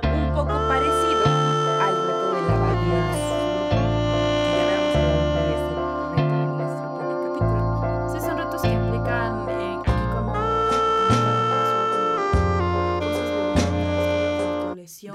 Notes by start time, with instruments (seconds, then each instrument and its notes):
0.03 fingered electric bass D2, clean electric guitar D3 A3 C4 F4, tonewheel organ C4 D4 F4, upright piano F4 C5 E5
0.46 upright piano F4 C5 E5, tenor saxophone A4
0.85 upright piano F4 C5 E5
1.25 fingered electric bass D3, clean electric guitar D3 A3 C4 F4, upright piano F4 C5 G5
1.66 upright piano F4 C5 E5
2.07 upright piano F4 C5 E5
2.33 tenor saxophone G4
2.48 fingered electric bass A1, upright piano F4 C5 E5
2.73 tenor saxophone F4
2.89 upright piano F4 C5 E5
3.14 tenor saxophone D4
3.30 upright piano F4 C5 E5
3.71 fingered electric bass A1, clean electric guitar D3 A3 C4 F4, upright piano F4 C5 E5
3.76 tenor saxophone D4
4.11 upright piano F4 C5 E5
4.52 upright piano F4 C5 E5
4.94 fingered electric bass D2, tonewheel organ C4 D4 F4, upright piano F4 C5 E5
5.35 upright piano F4 C5 E5
5.76 upright piano F4 C5 E5
6.17 fingered electric bass D3, clean electric guitar D3 A3 C4 F4, upright piano F4 C5 E5
6.59 upright piano F4 C5 E5
6.99 upright piano F4 C5 D5
7.40 fingered electric bass A1, upright piano F4 C5 E5
7.82 upright piano F4 C5 E5
8.22 upright piano F4 C5 E5
8.63 fingered electric bass A1, clean electric guitar D3 A3 C4 F4, upright piano F4 C5 E5
9.05 upright piano F4 C5 E5
9.46 upright piano F4 C5 E5
9.87 fingered electric bass A#1, clean electric guitar A#2 G#3 D4 F4, tonewheel organ A#3 D4 F4, upright piano D4 G#4 C5, kick, closed hi-hat
10.27 upright piano D4 C5 G#5
10.34 tenor saxophone A4
10.69 upright piano D4 C5 G#5, snare, closed hi-hat
11.10 fingered electric bass A#2, clean electric guitar A#2 G#3 D4 F4, upright piano D4 C5 G#5, snare, closed hi-hat
11.50 upright piano D4 C5 G#5
11.92 upright piano D4 G#4 C5, closed hi-hat
12.18 tenor saxophone G4
12.32 fingered electric bass F2, upright piano D4 G#4 C5, kick, closed hi-hat
12.60 tenor saxophone F4
12.73 upright piano D4 G#4 C5
13.01 tenor saxophone D4
13.14 upright piano D4 G#4 C5, closed hi-hat
13.55 fingered electric bass F2, clean electric guitar A#2 G#3 D4 F4, upright piano D4 G#4 C5, snare, closed hi-hat
13.62 tenor saxophone D4
13.96 upright piano D4 G#4 C5
14.38 upright piano D4 G#4 C5, closed hi-hat